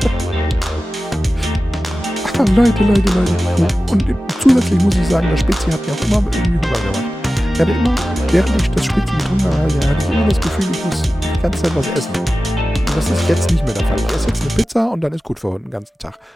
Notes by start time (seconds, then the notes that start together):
Already playing: G4
0.01 F2 F3 A3 C4 D#4 G4, kick, closed hi-hat
0.20 closed hi-hat
0.33 D#2 A3 C4 D#4 G4
0.51 kick
0.63 clap, closed hi-hat
0.94 open hi-hat
1.12 D#2, closed hi-hat
1.24 kick, closed hi-hat
1.42 A3 C4 D#4 G4, closed hi-hat
1.55 kick
1.74 snare
1.86 clap, closed hi-hat
2.04 A3 C4 D#4 G4, closed hi-hat
2.16 open hi-hat
2.34 F2, closed hi-hat
2.46 A1 A3 C4 D#4 G4, kick, closed hi-hat
2.65 closed hi-hat
2.77 A3 C4 D#4 A4
2.95 kick, snare, closed hi-hat
3.08 A1, clap, closed hi-hat
3.26 F2, snare, closed hi-hat
3.39 open hi-hat
3.57 closed hi-hat
3.69 F2, kick, closed hi-hat
3.88 closed hi-hat
4.00 kick
4.31 clap, closed hi-hat
4.49 F2, closed hi-hat
4.51 closed hi-hat
4.57 snare, closed hi-hat
4.61 closed hi-hat, open hi-hat
4.68 closed hi-hat
4.72 closed hi-hat
4.80 closed hi-hat
4.91 C2 D#3 A#3 C4 D4 D#4 G4, kick, closed hi-hat
5.10 closed hi-hat
5.22 A#1 A#3 D4 D#4 G4
5.41 kick
5.53 clap, closed hi-hat
5.71 closed hi-hat
5.84 open hi-hat
5.88 open hi-hat
5.93 open hi-hat
5.98 open hi-hat
6.02 A#1, closed hi-hat, open hi-hat
6.05 open hi-hat
6.08 open hi-hat
6.11 kick, closed hi-hat, open hi-hat
6.32 A#3 D4 D#4 G4, closed hi-hat
6.45 kick
6.63 C5, snare
6.76 C5, clap, closed hi-hat
6.94 A#3 D4 D#4 G4, closed hi-hat
7.24 C2 A#4, closed hi-hat, open hi-hat
7.37 D#2 A#3 D4 D#4 G4, kick, closed hi-hat
7.55 closed hi-hat
7.67 A#3 D4 D#4 A4
7.86 G4, kick, snare
7.98 F2 G4, clap, closed hi-hat
8.16 C2, closed hi-hat
8.29 A#4, snare, open hi-hat
8.47 A#4, closed hi-hat
8.59 A#1, kick, closed hi-hat
8.77 C2, closed hi-hat
8.90 A#1 G4, kick
9.08 G4
9.21 C2, clap, closed hi-hat
9.39 closed hi-hat
9.51 snare
9.70 closed hi-hat
9.81 F2 F3 A3 C4 D#4 G4, kick, closed hi-hat
10.00 closed hi-hat
10.12 D#2 A3 C4 D#4 G4
10.31 kick
10.43 clap, closed hi-hat
10.61 closed hi-hat
10.73 open hi-hat
10.92 D#2, closed hi-hat
11.04 kick, closed hi-hat
11.22 A3 C4 D#4 G4, closed hi-hat
11.35 kick
11.53 snare
11.66 clap, closed hi-hat
11.83 A3 C4 D#4 G4, closed hi-hat
11.96 open hi-hat
12.14 F2, closed hi-hat
12.26 A1 A3 C4 D#4 G4 D5, kick, closed hi-hat
12.45 closed hi-hat
12.57 A3 C4 D#4 A4
12.76 kick, snare, closed hi-hat
12.88 A1, clap, closed hi-hat
13.06 F2, snare, closed hi-hat
13.19 clap, open hi-hat
13.22 open hi-hat
13.25 open hi-hat
13.28 open hi-hat
13.34 closed hi-hat, open hi-hat
13.49 kick, closed hi-hat
13.67 closed hi-hat
13.69 closed hi-hat
13.75 G4, closed hi-hat
13.80 A1 A3 C4 D#4, kick
13.98 closed hi-hat
14.10 clap, closed hi-hat
14.29 A1, kick
14.35 closed hi-hat
14.41 snare, closed hi-hat
14.50 closed hi-hat
14.59 closed hi-hat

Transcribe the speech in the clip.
ah, Leute, Leute, Leute. Und zusätzlich muss ich sagen, das Spezi hat mir auch immer irgendwie Hunger gemacht. Ich hatte immer, während ich das Spezi getrunken habe, hatte ich immer das Gefühl, ich muss die ganze Zeit was essen. Das ist jetzt nicht mehr der Fall. Ich esse jetzt eine Pizza und dann ist gut für den ganzen Tag.